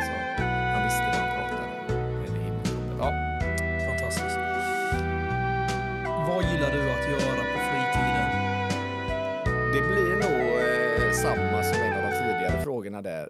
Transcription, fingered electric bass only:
0.00 0.22 E2 medium
0.38 1.67 B1 medium
1.89 2.21 B1 medium
2.28 2.62 A1 medium
2.65 2.99 B1 medium
3.03 3.37 D#2 medium
3.41 4.70 E2 medium
4.92 5.24 E2 medium
5.30 6.27 B1 medium
6.43 7.72 C2 medium
7.95 8.27 C2 medium
8.33 9.29 G2 medium
9.46 10.75 B1 medium
10.98 11.30 B1 loud
11.36 12.33 F#2 medium
12.49 12.64 E2 medium

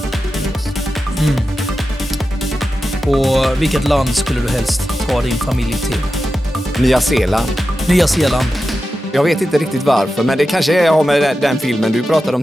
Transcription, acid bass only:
0.03 0.07 A3 loud
0.13 0.18 G3 loud
0.24 0.28 G3 medium
0.34 0.38 A3 loud
0.44 0.49 G3 loud
0.55 0.59 G3 medium
0.65 0.69 A3 loud
0.76 0.80 G3 loud
0.86 0.90 G3 medium
0.96 1.00 A3 loud
1.07 1.11 G3 loud
1.17 1.21 G3 medium
1.27 1.31 A3 loud
1.38 1.42 G3 loud
1.48 1.52 G3 medium
1.58 1.62 A3 loud
1.69 1.73 G3 loud
1.79 1.83 G3 medium
1.89 1.94 A3 loud
2.00 2.04 G3 loud
2.10 2.14 G3 medium
2.20 2.25 A3 loud
2.31 2.35 G3 loud
2.41 2.45 G3 medium
2.51 2.56 A3 loud
2.62 2.66 G3 loud
2.72 2.76 G3 medium
2.82 2.87 A3 loud
2.93 2.97 G3 loud
3.03 3.07 G3 medium
3.13 3.18 A3 loud
3.24 3.28 G3 loud
3.34 3.38 G3 medium
3.44 3.49 A3 loud
3.55 3.59 G3 loud
3.65 3.69 G3 medium
3.76 3.80 A3 loud
3.86 3.90 G3 loud
3.96 4.00 G3 medium
4.07 4.11 A3 loud
4.17 4.21 G3 loud
4.27 4.31 G3 medium
4.38 4.42 A3 loud
4.48 4.52 G3 loud
4.58 4.62 G3 medium
4.69 4.73 A3 loud
4.79 4.83 G3 loud
4.89 4.94 G3 medium
5.00 5.04 A3 loud
5.10 5.14 G3 loud
5.20 5.25 G3 medium
5.31 5.35 A3 loud
5.41 5.45 G3 loud
5.51 5.56 G3 medium
5.62 5.66 A3 loud
5.72 5.76 G3 loud
5.82 5.87 G3 medium
5.93 5.97 A3 loud
6.03 6.07 G3 loud
6.13 6.18 G3 medium
6.24 6.28 A3 loud
6.34 6.38 G3 loud
6.45 6.49 G3 medium
6.55 6.59 A3 loud
6.65 6.69 G3 loud
6.76 6.80 G3 medium
6.86 6.90 A3 loud
6.96 7.00 G3 loud
7.07 7.11 G3 medium
7.17 7.21 A3 loud
7.27 7.32 G3 loud
7.38 7.42 G3 medium
7.48 7.52 A3 loud
7.58 7.62 G3 loud
7.69 7.73 G3 medium
7.79 7.83 A3 loud
7.89 7.94 G3 loud
8.00 8.04 G3 medium
8.10 8.14 A3 loud
8.20 8.27 G4 loud
8.31 8.33 G3 medium
8.41 8.44 A3 medium
8.51 8.63 A#3 medium
8.62 8.66 G3 medium
8.72 8.78 A#3 medium
8.82 8.87 G3 medium
8.93 8.97 A3 loud
9.03 9.07 G3 loud
9.13 9.18 G3 medium
9.24 9.28 A3 loud
9.34 9.38 G3 loud
9.44 9.49 G3 medium
9.55 9.59 A3 loud
9.65 9.69 G3 loud
9.76 9.80 G3 medium
9.86 9.90 A3 medium
9.96 10.00 G3 loud
10.07 10.11 G3 medium
10.17 10.21 A3 loud
10.27 10.31 G3 loud
10.38 10.42 G3 medium
10.48 10.52 A3 loud
10.58 10.62 G3 loud
10.69 10.73 G3 medium
10.79 10.83 A3 loud
10.89 10.94 G3 loud
11.00 11.04 G3 medium
11.10 11.14 A3 loud
11.20 11.25 G3 loud
11.31 11.35 G3 medium
11.41 11.45 A3 loud
11.51 11.56 G3 medium
11.62 11.66 G3 medium
11.72 11.76 A3 loud
11.82 11.87 G3 loud
11.93 11.97 G3 medium
12.03 12.07 A3 loud
12.14 12.18 G3 loud
12.24 12.28 G3 medium

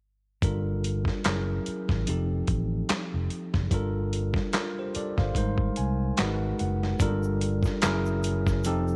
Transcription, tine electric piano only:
0.43 1.25 G3 medium
0.43 1.25 D4 medium
0.43 1.25 F4 medium
0.43 1.25 A4 medium
0.43 1.25 A#4 medium
1.25 2.07 F#3 medium
1.25 2.07 C#4 soft
1.25 2.07 E4 medium
1.25 2.07 G#4 medium
1.25 2.07 A#4 medium
2.06 3.67 F3 medium
2.06 3.68 C4 soft
2.06 3.68 D#4 medium
2.06 3.69 G4 medium
2.06 3.69 A4 medium
3.71 5.32 G3 medium
3.71 5.32 D4 medium
3.71 4.52 F4 medium
3.71 4.53 A4 medium
3.71 4.53 A#4 medium
4.55 4.76 F4 soft
4.55 4.76 A#4 medium
4.79 4.95 G4 soft
4.79 4.95 C5 medium
4.96 5.17 A4 medium
4.96 5.17 D5 medium
5.19 5.37 C5 medium
5.19 5.57 F5 medium
5.36 6.18 G3 medium
5.36 6.17 G#3 medium
5.36 6.18 D#4 medium
5.36 6.18 A#4 medium
5.36 6.19 C5 medium
5.77 6.15 G#5 medium
6.18 7.00 G#3 medium
6.18 7.00 D#4 medium
6.18 7.00 F#4 medium
6.18 7.01 A#4 medium
6.18 7.01 B4 medium
6.18 6.56 F#5 medium
6.60 6.97 F#5 soft
7.01 7.82 G3 medium
7.01 7.82 D4 medium
7.01 7.83 F4 medium
7.01 7.83 A4 medium
7.01 7.83 A#4 medium
7.82 8.50 F#3 medium
7.82 8.50 C#4 medium
7.82 8.51 E4 medium
7.82 8.51 G#4 medium
7.82 8.51 A#4 medium
8.65 8.96 F3 medium
8.65 8.96 C4 medium
8.65 8.96 D#4 medium
8.65 8.96 G4 medium
8.65 8.96 A4 medium

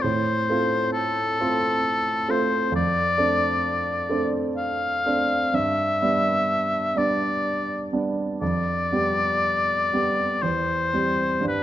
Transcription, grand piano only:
0.04 0.48 A2 soft
0.50 1.36 A3 soft
0.50 1.36 C4 soft
0.50 1.36 F4 soft
1.40 2.25 A3 soft
1.40 2.26 C4 soft
1.40 2.26 F4 soft
2.29 2.69 A3 soft
2.29 2.69 C4 soft
2.29 2.70 F4 soft
2.72 3.16 F2 soft
3.18 4.06 A3 soft
3.18 4.06 C4 soft
3.18 4.06 D4 soft
4.09 5.02 A3 soft
4.09 5.02 C4 soft
4.09 5.03 D4 soft
5.06 5.51 A3 soft
5.06 5.51 C4 soft
5.06 5.51 D4 soft
5.54 6.01 G2 soft
6.02 6.92 G3 soft
6.02 6.92 B3 soft
6.02 6.92 D4 soft
6.95 7.87 G3 soft
6.95 7.87 B3 soft
6.95 7.87 D4 soft
7.93 8.38 G3 soft
7.93 8.38 B3 soft
7.93 8.38 D4 soft
8.41 8.91 F2 soft
8.92 9.88 G3 soft
8.92 9.88 B3 soft
8.92 9.89 G4 soft
9.93 10.39 G3 soft
9.93 10.39 B3 soft
9.93 10.39 G4 soft
10.43 10.93 E2 soft
10.94 11.40 G3 soft
10.94 11.43 C4 soft
10.94 11.42 G4 soft
11.41 11.62 G2 soft
11.41 11.62 G3 soft
11.41 11.62 D4 soft
11.41 11.62 G4 soft

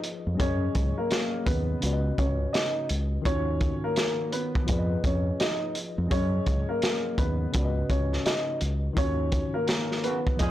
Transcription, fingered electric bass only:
0.27 0.37 F2 medium
0.40 0.67 F#2 loud
0.76 0.92 C#2 medium
1.47 1.74 D#2 medium
1.83 2.10 C#2 loud
2.18 2.45 C#2 loud
2.90 3.17 C#2 medium
3.26 3.69 D#2 loud
4.69 4.96 F2 loud
5.04 5.31 F2 medium
5.98 6.08 F2 loud
6.11 6.38 F#2 loud
6.47 6.64 C#2 medium
7.18 7.45 D#2 loud
7.55 7.82 C#2 loud
7.90 8.17 C#2 loud
8.62 8.88 C#2 medium
8.97 9.41 D#2 loud
10.40 10.50 F2 loud

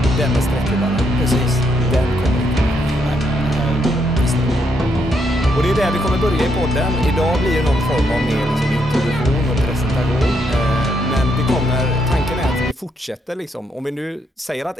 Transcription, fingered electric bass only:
0.04 0.33 B0 loud
0.35 0.65 C1 loud
0.67 0.97 G1 loud
0.98 1.90 B0 loud
1.93 2.23 F#1 loud
2.26 2.55 B0 loud
2.57 3.81 D1 medium
3.85 4.14 E1 medium
4.16 4.46 B0 loud
4.48 4.78 C1 medium
4.80 5.10 E1 medium
5.12 5.42 B0 medium
5.44 5.74 C1 medium
5.76 6.05 G1 medium
6.07 6.99 B0 loud
7.03 7.32 F#1 medium
7.35 7.94 B0 loud
7.98 9.21 D1 medium
9.26 9.55 C1 loud
9.57 9.87 B0 loud
9.88 10.18 C1 loud
10.21 10.51 B0 medium
10.53 10.83 C1 medium
10.84 11.14 G1 loud
11.17 12.08 B0 loud
12.11 12.41 F#1 medium
12.43 12.71 B0 loud

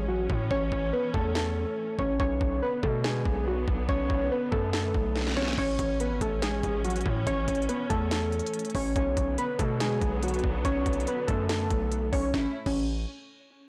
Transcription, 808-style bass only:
0.00 0.28 A1 loud
0.30 0.50 A2 loud
0.51 0.71 A1 loud
0.72 0.92 A1 loud
1.14 1.65 E2 loud
1.99 2.19 A1 loud
2.20 2.40 B1 loud
2.41 2.61 B1 loud
2.83 3.24 B2 loud
3.25 3.66 B1 loud
3.68 3.88 B1 loud
3.89 4.09 B1 loud
4.10 4.30 B1 loud
4.52 4.93 F#2 loud
4.94 5.55 B1 loud
5.58 5.78 A1 loud
5.79 6.13 A1 loud
6.11 6.21 G#1 loud
6.21 6.62 A1 loud
6.63 7.04 A1 loud
7.06 7.26 A2 loud
7.27 7.47 A1 loud
7.48 7.68 A1 loud
7.90 8.41 E2 loud
8.75 8.95 A1 loud
8.96 9.16 B1 loud
9.17 9.37 B1 loud
9.59 10.00 B2 loud
10.02 10.42 B1 loud
10.44 10.64 B1 loud
10.65 10.85 B1 loud
10.86 11.06 B1 loud
11.28 11.69 F#2 loud
11.71 12.11 B1 loud
12.13 12.33 B1 loud
12.34 12.46 A1 loud
12.66 13.05 A1 loud

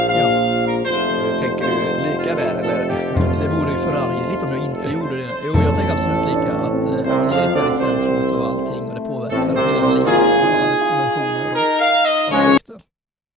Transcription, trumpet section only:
0.09 0.62 F5 loud
0.66 0.75 A#4 medium
0.84 1.37 C5 loud
1.43 1.51 C5 medium
1.61 2.14 C5 loud
2.18 2.36 F4 medium
2.36 2.48 A4 medium
2.63 2.88 A4 medium
2.89 3.14 G4 medium
3.15 4.74 F4 medium
4.73 4.99 A4 medium
5.00 5.25 C5 medium
5.27 5.52 C5 medium
5.54 7.01 A4 medium
7.05 7.16 C5 medium
7.30 7.53 F5 medium
7.55 7.66 D5 medium
7.80 8.89 C5 medium
9.30 9.41 A4 medium
9.56 9.79 C5 medium
9.82 9.93 C5 medium
10.06 11.51 G#4 loud
11.54 11.78 A#4 loud
11.80 12.03 F5 loud
12.05 12.30 D#5 loud
12.31 12.58 C#5 loud

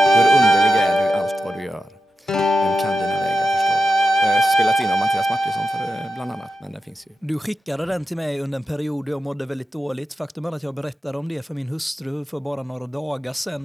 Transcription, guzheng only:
0.00 1.55 G3 medium
0.00 1.16 D4 medium
0.06 1.56 G4 medium
0.42 1.97 A#4 medium
0.78 2.39 D5 medium
2.28 8.35 G3 medium
2.34 7.14 D4 medium
2.39 7.20 G4 medium

